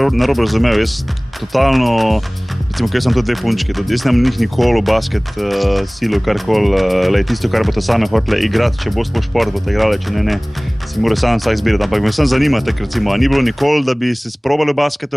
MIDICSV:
0, 0, Header, 1, 3, 480
1, 0, Start_track
1, 0, Tempo, 504202
1, 81, Time_signature, 4, 2, 24, 8
1, 13020, End_track
2, 0, Start_track
2, 0, Title_t, "Analog synth bass"
2, 0, Program_c, 0, 38
2, 81, Note_on_c, 0, 38, 97
2, 406, Note_off_c, 0, 38, 0
2, 456, Note_on_c, 0, 38, 84
2, 633, Note_off_c, 0, 38, 0
2, 696, Note_on_c, 0, 38, 83
2, 872, Note_off_c, 0, 38, 0
2, 935, Note_on_c, 0, 38, 76
2, 1016, Note_off_c, 0, 38, 0
2, 2001, Note_on_c, 0, 42, 94
2, 2326, Note_off_c, 0, 42, 0
2, 2376, Note_on_c, 0, 42, 81
2, 2553, Note_off_c, 0, 42, 0
2, 2617, Note_on_c, 0, 42, 83
2, 2793, Note_off_c, 0, 42, 0
2, 2857, Note_on_c, 0, 42, 83
2, 2936, Note_off_c, 0, 42, 0
2, 3201, Note_on_c, 0, 42, 106
2, 3766, Note_off_c, 0, 42, 0
2, 3921, Note_on_c, 0, 42, 100
2, 4246, Note_off_c, 0, 42, 0
2, 4296, Note_on_c, 0, 42, 85
2, 4473, Note_off_c, 0, 42, 0
2, 4537, Note_on_c, 0, 42, 85
2, 4713, Note_off_c, 0, 42, 0
2, 4778, Note_on_c, 0, 42, 77
2, 4857, Note_off_c, 0, 42, 0
2, 5841, Note_on_c, 0, 42, 100
2, 6166, Note_off_c, 0, 42, 0
2, 6217, Note_on_c, 0, 42, 86
2, 6393, Note_off_c, 0, 42, 0
2, 6458, Note_on_c, 0, 42, 81
2, 6634, Note_off_c, 0, 42, 0
2, 6696, Note_on_c, 0, 42, 77
2, 6776, Note_off_c, 0, 42, 0
2, 7041, Note_on_c, 0, 42, 104
2, 7606, Note_off_c, 0, 42, 0
2, 7760, Note_on_c, 0, 42, 101
2, 8085, Note_off_c, 0, 42, 0
2, 8137, Note_on_c, 0, 42, 86
2, 8313, Note_off_c, 0, 42, 0
2, 8376, Note_on_c, 0, 42, 80
2, 8553, Note_off_c, 0, 42, 0
2, 8617, Note_on_c, 0, 42, 78
2, 8960, Note_on_c, 0, 30, 77
2, 8975, Note_off_c, 0, 42, 0
2, 9065, Note_off_c, 0, 30, 0
2, 9096, Note_on_c, 0, 42, 82
2, 9641, Note_off_c, 0, 42, 0
2, 9680, Note_on_c, 0, 38, 104
2, 10005, Note_off_c, 0, 38, 0
2, 10057, Note_on_c, 0, 38, 85
2, 10233, Note_off_c, 0, 38, 0
2, 10297, Note_on_c, 0, 38, 85
2, 10473, Note_off_c, 0, 38, 0
2, 10536, Note_on_c, 0, 38, 78
2, 10616, Note_off_c, 0, 38, 0
2, 10879, Note_on_c, 0, 38, 101
2, 11445, Note_off_c, 0, 38, 0
2, 11599, Note_on_c, 0, 38, 96
2, 11925, Note_off_c, 0, 38, 0
2, 11976, Note_on_c, 0, 38, 89
2, 12152, Note_off_c, 0, 38, 0
2, 12217, Note_on_c, 0, 38, 84
2, 12393, Note_off_c, 0, 38, 0
2, 12456, Note_on_c, 0, 38, 78
2, 12536, Note_off_c, 0, 38, 0
2, 13020, End_track
3, 0, Start_track
3, 0, Title_t, "Drums"
3, 80, Note_on_c, 9, 36, 113
3, 87, Note_on_c, 9, 82, 38
3, 176, Note_off_c, 9, 36, 0
3, 182, Note_off_c, 9, 82, 0
3, 215, Note_on_c, 9, 39, 93
3, 310, Note_off_c, 9, 39, 0
3, 328, Note_on_c, 9, 82, 91
3, 423, Note_off_c, 9, 82, 0
3, 457, Note_on_c, 9, 39, 81
3, 457, Note_on_c, 9, 47, 108
3, 464, Note_on_c, 9, 82, 53
3, 552, Note_off_c, 9, 39, 0
3, 552, Note_off_c, 9, 47, 0
3, 559, Note_off_c, 9, 82, 0
3, 561, Note_on_c, 9, 36, 117
3, 568, Note_on_c, 9, 82, 38
3, 656, Note_off_c, 9, 36, 0
3, 664, Note_off_c, 9, 82, 0
3, 697, Note_on_c, 9, 39, 95
3, 792, Note_off_c, 9, 39, 0
3, 800, Note_on_c, 9, 36, 64
3, 808, Note_on_c, 9, 82, 90
3, 896, Note_off_c, 9, 36, 0
3, 904, Note_off_c, 9, 82, 0
3, 937, Note_on_c, 9, 47, 97
3, 944, Note_on_c, 9, 82, 50
3, 1032, Note_off_c, 9, 47, 0
3, 1039, Note_off_c, 9, 82, 0
3, 1041, Note_on_c, 9, 36, 119
3, 1041, Note_on_c, 9, 39, 81
3, 1041, Note_on_c, 9, 47, 80
3, 1048, Note_on_c, 9, 82, 38
3, 1136, Note_off_c, 9, 36, 0
3, 1136, Note_off_c, 9, 39, 0
3, 1136, Note_off_c, 9, 47, 0
3, 1143, Note_off_c, 9, 82, 0
3, 1281, Note_on_c, 9, 39, 98
3, 1288, Note_on_c, 9, 82, 93
3, 1376, Note_off_c, 9, 39, 0
3, 1383, Note_off_c, 9, 82, 0
3, 1424, Note_on_c, 9, 82, 55
3, 1519, Note_off_c, 9, 82, 0
3, 1521, Note_on_c, 9, 36, 118
3, 1528, Note_on_c, 9, 82, 38
3, 1616, Note_off_c, 9, 36, 0
3, 1623, Note_off_c, 9, 82, 0
3, 1656, Note_on_c, 9, 39, 93
3, 1751, Note_off_c, 9, 39, 0
3, 1769, Note_on_c, 9, 82, 88
3, 1864, Note_off_c, 9, 82, 0
3, 1898, Note_on_c, 9, 39, 78
3, 1905, Note_on_c, 9, 82, 53
3, 1993, Note_off_c, 9, 39, 0
3, 2001, Note_off_c, 9, 82, 0
3, 2001, Note_on_c, 9, 36, 114
3, 2001, Note_on_c, 9, 49, 80
3, 2008, Note_on_c, 9, 82, 41
3, 2096, Note_off_c, 9, 36, 0
3, 2096, Note_off_c, 9, 49, 0
3, 2104, Note_off_c, 9, 82, 0
3, 2137, Note_on_c, 9, 39, 99
3, 2232, Note_off_c, 9, 39, 0
3, 2249, Note_on_c, 9, 82, 89
3, 2344, Note_off_c, 9, 82, 0
3, 2379, Note_on_c, 9, 39, 85
3, 2379, Note_on_c, 9, 47, 101
3, 2386, Note_on_c, 9, 82, 56
3, 2474, Note_off_c, 9, 39, 0
3, 2474, Note_off_c, 9, 47, 0
3, 2481, Note_off_c, 9, 82, 0
3, 2481, Note_on_c, 9, 36, 123
3, 2490, Note_on_c, 9, 82, 39
3, 2576, Note_off_c, 9, 36, 0
3, 2585, Note_off_c, 9, 82, 0
3, 2618, Note_on_c, 9, 39, 96
3, 2713, Note_off_c, 9, 39, 0
3, 2729, Note_on_c, 9, 82, 94
3, 2824, Note_off_c, 9, 82, 0
3, 2857, Note_on_c, 9, 47, 101
3, 2865, Note_on_c, 9, 82, 53
3, 2953, Note_off_c, 9, 47, 0
3, 2960, Note_off_c, 9, 82, 0
3, 2961, Note_on_c, 9, 36, 120
3, 2962, Note_on_c, 9, 39, 84
3, 2969, Note_on_c, 9, 82, 40
3, 3056, Note_off_c, 9, 36, 0
3, 3057, Note_off_c, 9, 39, 0
3, 3064, Note_off_c, 9, 82, 0
3, 3202, Note_on_c, 9, 39, 96
3, 3209, Note_on_c, 9, 82, 99
3, 3297, Note_off_c, 9, 39, 0
3, 3304, Note_off_c, 9, 82, 0
3, 3345, Note_on_c, 9, 82, 58
3, 3440, Note_off_c, 9, 82, 0
3, 3440, Note_on_c, 9, 36, 120
3, 3449, Note_on_c, 9, 82, 40
3, 3536, Note_off_c, 9, 36, 0
3, 3544, Note_off_c, 9, 82, 0
3, 3577, Note_on_c, 9, 39, 99
3, 3672, Note_off_c, 9, 39, 0
3, 3682, Note_on_c, 9, 47, 82
3, 3689, Note_on_c, 9, 82, 89
3, 3777, Note_off_c, 9, 47, 0
3, 3784, Note_off_c, 9, 82, 0
3, 3818, Note_on_c, 9, 39, 81
3, 3825, Note_on_c, 9, 82, 56
3, 3913, Note_off_c, 9, 39, 0
3, 3920, Note_off_c, 9, 82, 0
3, 3921, Note_on_c, 9, 36, 116
3, 3930, Note_on_c, 9, 82, 40
3, 4016, Note_off_c, 9, 36, 0
3, 4025, Note_off_c, 9, 82, 0
3, 4056, Note_on_c, 9, 39, 98
3, 4152, Note_off_c, 9, 39, 0
3, 4169, Note_on_c, 9, 82, 101
3, 4264, Note_off_c, 9, 82, 0
3, 4297, Note_on_c, 9, 47, 96
3, 4304, Note_on_c, 9, 82, 57
3, 4392, Note_off_c, 9, 47, 0
3, 4400, Note_off_c, 9, 82, 0
3, 4400, Note_on_c, 9, 36, 121
3, 4401, Note_on_c, 9, 39, 85
3, 4408, Note_on_c, 9, 82, 43
3, 4496, Note_off_c, 9, 36, 0
3, 4496, Note_off_c, 9, 39, 0
3, 4503, Note_off_c, 9, 82, 0
3, 4640, Note_on_c, 9, 36, 65
3, 4640, Note_on_c, 9, 39, 101
3, 4647, Note_on_c, 9, 82, 99
3, 4735, Note_off_c, 9, 39, 0
3, 4736, Note_off_c, 9, 36, 0
3, 4742, Note_off_c, 9, 82, 0
3, 4777, Note_on_c, 9, 47, 94
3, 4784, Note_on_c, 9, 82, 56
3, 4872, Note_off_c, 9, 47, 0
3, 4879, Note_off_c, 9, 82, 0
3, 4880, Note_on_c, 9, 36, 121
3, 4880, Note_on_c, 9, 47, 80
3, 4888, Note_on_c, 9, 82, 44
3, 4976, Note_off_c, 9, 36, 0
3, 4976, Note_off_c, 9, 47, 0
3, 4983, Note_off_c, 9, 82, 0
3, 5017, Note_on_c, 9, 39, 102
3, 5112, Note_off_c, 9, 39, 0
3, 5127, Note_on_c, 9, 82, 100
3, 5222, Note_off_c, 9, 82, 0
3, 5256, Note_on_c, 9, 39, 87
3, 5263, Note_on_c, 9, 82, 58
3, 5351, Note_off_c, 9, 39, 0
3, 5358, Note_off_c, 9, 82, 0
3, 5360, Note_on_c, 9, 36, 127
3, 5366, Note_on_c, 9, 82, 41
3, 5456, Note_off_c, 9, 36, 0
3, 5462, Note_off_c, 9, 82, 0
3, 5495, Note_on_c, 9, 39, 97
3, 5590, Note_off_c, 9, 39, 0
3, 5607, Note_on_c, 9, 82, 95
3, 5702, Note_off_c, 9, 82, 0
3, 5743, Note_on_c, 9, 82, 55
3, 5839, Note_off_c, 9, 82, 0
3, 5839, Note_on_c, 9, 39, 85
3, 5841, Note_on_c, 9, 36, 119
3, 5846, Note_on_c, 9, 82, 41
3, 5934, Note_off_c, 9, 39, 0
3, 5936, Note_off_c, 9, 36, 0
3, 5941, Note_off_c, 9, 82, 0
3, 6080, Note_on_c, 9, 39, 100
3, 6087, Note_on_c, 9, 82, 99
3, 6175, Note_off_c, 9, 39, 0
3, 6182, Note_off_c, 9, 82, 0
3, 6217, Note_on_c, 9, 47, 97
3, 6224, Note_on_c, 9, 82, 59
3, 6312, Note_off_c, 9, 47, 0
3, 6319, Note_off_c, 9, 82, 0
3, 6321, Note_on_c, 9, 36, 127
3, 6328, Note_on_c, 9, 82, 43
3, 6416, Note_off_c, 9, 36, 0
3, 6423, Note_off_c, 9, 82, 0
3, 6456, Note_on_c, 9, 39, 96
3, 6551, Note_off_c, 9, 39, 0
3, 6568, Note_on_c, 9, 82, 99
3, 6663, Note_off_c, 9, 82, 0
3, 6698, Note_on_c, 9, 39, 79
3, 6698, Note_on_c, 9, 47, 95
3, 6705, Note_on_c, 9, 82, 59
3, 6793, Note_off_c, 9, 39, 0
3, 6793, Note_off_c, 9, 47, 0
3, 6800, Note_off_c, 9, 82, 0
3, 6801, Note_on_c, 9, 36, 127
3, 6810, Note_on_c, 9, 82, 42
3, 6896, Note_off_c, 9, 36, 0
3, 6905, Note_off_c, 9, 82, 0
3, 6938, Note_on_c, 9, 39, 102
3, 7033, Note_off_c, 9, 39, 0
3, 7049, Note_on_c, 9, 82, 102
3, 7144, Note_off_c, 9, 82, 0
3, 7186, Note_on_c, 9, 82, 59
3, 7281, Note_off_c, 9, 82, 0
3, 7281, Note_on_c, 9, 36, 127
3, 7281, Note_on_c, 9, 39, 82
3, 7289, Note_on_c, 9, 82, 40
3, 7376, Note_off_c, 9, 36, 0
3, 7377, Note_off_c, 9, 39, 0
3, 7384, Note_off_c, 9, 82, 0
3, 7521, Note_on_c, 9, 39, 88
3, 7521, Note_on_c, 9, 47, 76
3, 7529, Note_on_c, 9, 82, 97
3, 7616, Note_off_c, 9, 39, 0
3, 7616, Note_off_c, 9, 47, 0
3, 7624, Note_off_c, 9, 82, 0
3, 7664, Note_on_c, 9, 82, 58
3, 7760, Note_off_c, 9, 82, 0
3, 7761, Note_on_c, 9, 36, 120
3, 7768, Note_on_c, 9, 82, 41
3, 7856, Note_off_c, 9, 36, 0
3, 7863, Note_off_c, 9, 82, 0
3, 7897, Note_on_c, 9, 39, 90
3, 7992, Note_off_c, 9, 39, 0
3, 8008, Note_on_c, 9, 82, 95
3, 8103, Note_off_c, 9, 82, 0
3, 8137, Note_on_c, 9, 39, 78
3, 8137, Note_on_c, 9, 47, 94
3, 8144, Note_on_c, 9, 82, 59
3, 8232, Note_off_c, 9, 39, 0
3, 8232, Note_off_c, 9, 47, 0
3, 8239, Note_off_c, 9, 82, 0
3, 8240, Note_on_c, 9, 36, 125
3, 8247, Note_on_c, 9, 82, 43
3, 8336, Note_off_c, 9, 36, 0
3, 8342, Note_off_c, 9, 82, 0
3, 8376, Note_on_c, 9, 39, 95
3, 8471, Note_off_c, 9, 39, 0
3, 8480, Note_on_c, 9, 36, 65
3, 8487, Note_on_c, 9, 82, 93
3, 8575, Note_off_c, 9, 36, 0
3, 8583, Note_off_c, 9, 82, 0
3, 8617, Note_on_c, 9, 47, 92
3, 8624, Note_on_c, 9, 82, 57
3, 8712, Note_off_c, 9, 47, 0
3, 8719, Note_off_c, 9, 82, 0
3, 8720, Note_on_c, 9, 36, 123
3, 8721, Note_on_c, 9, 39, 79
3, 8721, Note_on_c, 9, 47, 78
3, 8728, Note_on_c, 9, 82, 41
3, 8816, Note_off_c, 9, 36, 0
3, 8816, Note_off_c, 9, 39, 0
3, 8816, Note_off_c, 9, 47, 0
3, 8823, Note_off_c, 9, 82, 0
3, 8960, Note_on_c, 9, 39, 98
3, 8967, Note_on_c, 9, 82, 97
3, 9055, Note_off_c, 9, 39, 0
3, 9062, Note_off_c, 9, 82, 0
3, 9103, Note_on_c, 9, 82, 58
3, 9198, Note_off_c, 9, 82, 0
3, 9200, Note_on_c, 9, 36, 126
3, 9207, Note_on_c, 9, 82, 42
3, 9296, Note_off_c, 9, 36, 0
3, 9302, Note_off_c, 9, 82, 0
3, 9335, Note_on_c, 9, 39, 91
3, 9430, Note_off_c, 9, 39, 0
3, 9447, Note_on_c, 9, 82, 97
3, 9542, Note_off_c, 9, 82, 0
3, 9576, Note_on_c, 9, 39, 77
3, 9583, Note_on_c, 9, 82, 57
3, 9671, Note_off_c, 9, 39, 0
3, 9678, Note_off_c, 9, 82, 0
3, 9680, Note_on_c, 9, 36, 123
3, 9688, Note_on_c, 9, 82, 39
3, 9775, Note_off_c, 9, 36, 0
3, 9784, Note_off_c, 9, 82, 0
3, 9816, Note_on_c, 9, 39, 91
3, 9912, Note_off_c, 9, 39, 0
3, 9929, Note_on_c, 9, 82, 91
3, 10024, Note_off_c, 9, 82, 0
3, 10057, Note_on_c, 9, 39, 83
3, 10057, Note_on_c, 9, 47, 94
3, 10064, Note_on_c, 9, 82, 55
3, 10152, Note_off_c, 9, 39, 0
3, 10152, Note_off_c, 9, 47, 0
3, 10159, Note_off_c, 9, 82, 0
3, 10160, Note_on_c, 9, 36, 123
3, 10169, Note_on_c, 9, 82, 42
3, 10255, Note_off_c, 9, 36, 0
3, 10264, Note_off_c, 9, 82, 0
3, 10297, Note_on_c, 9, 39, 91
3, 10392, Note_off_c, 9, 39, 0
3, 10408, Note_on_c, 9, 82, 98
3, 10503, Note_off_c, 9, 82, 0
3, 10537, Note_on_c, 9, 47, 88
3, 10545, Note_on_c, 9, 82, 55
3, 10633, Note_off_c, 9, 47, 0
3, 10640, Note_off_c, 9, 82, 0
3, 10640, Note_on_c, 9, 36, 127
3, 10641, Note_on_c, 9, 39, 77
3, 10648, Note_on_c, 9, 82, 41
3, 10735, Note_off_c, 9, 36, 0
3, 10736, Note_off_c, 9, 39, 0
3, 10744, Note_off_c, 9, 82, 0
3, 10881, Note_on_c, 9, 39, 96
3, 10889, Note_on_c, 9, 82, 97
3, 10976, Note_off_c, 9, 39, 0
3, 10984, Note_off_c, 9, 82, 0
3, 11025, Note_on_c, 9, 82, 56
3, 11120, Note_off_c, 9, 82, 0
3, 11120, Note_on_c, 9, 36, 121
3, 11129, Note_on_c, 9, 82, 39
3, 11215, Note_off_c, 9, 36, 0
3, 11224, Note_off_c, 9, 82, 0
3, 11256, Note_on_c, 9, 39, 91
3, 11351, Note_off_c, 9, 39, 0
3, 11360, Note_on_c, 9, 47, 73
3, 11367, Note_on_c, 9, 82, 96
3, 11455, Note_off_c, 9, 47, 0
3, 11462, Note_off_c, 9, 82, 0
3, 11495, Note_on_c, 9, 39, 79
3, 11502, Note_on_c, 9, 82, 53
3, 11590, Note_off_c, 9, 39, 0
3, 11598, Note_off_c, 9, 82, 0
3, 11600, Note_on_c, 9, 36, 109
3, 11608, Note_on_c, 9, 82, 40
3, 11695, Note_off_c, 9, 36, 0
3, 11703, Note_off_c, 9, 82, 0
3, 11736, Note_on_c, 9, 39, 94
3, 11831, Note_off_c, 9, 39, 0
3, 11847, Note_on_c, 9, 82, 87
3, 11942, Note_off_c, 9, 82, 0
3, 11977, Note_on_c, 9, 47, 98
3, 11984, Note_on_c, 9, 82, 54
3, 12072, Note_off_c, 9, 47, 0
3, 12079, Note_off_c, 9, 82, 0
3, 12080, Note_on_c, 9, 36, 117
3, 12080, Note_on_c, 9, 39, 75
3, 12087, Note_on_c, 9, 82, 38
3, 12175, Note_off_c, 9, 36, 0
3, 12175, Note_off_c, 9, 39, 0
3, 12183, Note_off_c, 9, 82, 0
3, 12320, Note_on_c, 9, 36, 58
3, 12320, Note_on_c, 9, 39, 86
3, 12327, Note_on_c, 9, 82, 90
3, 12415, Note_off_c, 9, 36, 0
3, 12415, Note_off_c, 9, 39, 0
3, 12422, Note_off_c, 9, 82, 0
3, 12457, Note_on_c, 9, 47, 95
3, 12464, Note_on_c, 9, 82, 53
3, 12552, Note_off_c, 9, 47, 0
3, 12559, Note_off_c, 9, 82, 0
3, 12560, Note_on_c, 9, 36, 120
3, 12560, Note_on_c, 9, 47, 81
3, 12568, Note_on_c, 9, 82, 40
3, 12655, Note_off_c, 9, 36, 0
3, 12655, Note_off_c, 9, 47, 0
3, 12663, Note_off_c, 9, 82, 0
3, 12697, Note_on_c, 9, 39, 92
3, 12792, Note_off_c, 9, 39, 0
3, 12809, Note_on_c, 9, 82, 89
3, 12904, Note_off_c, 9, 82, 0
3, 12937, Note_on_c, 9, 39, 77
3, 12945, Note_on_c, 9, 82, 53
3, 13020, Note_off_c, 9, 39, 0
3, 13020, Note_off_c, 9, 82, 0
3, 13020, End_track
0, 0, End_of_file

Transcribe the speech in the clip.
narobe razumel, jaz totalno. Recimo, ker sem tu dve punčke, tudi jaz nimam nikoli v basket uh, silo, kar koli, uh, tisto, kar bo to same hotele igrati, če bo sploh šport, bo te igrali, če ne, ne, si mora sam vsak zbirati. Ampak me samo zanima, tak, recimo, ni bilo nikoli, da bi se sprobali v basketu,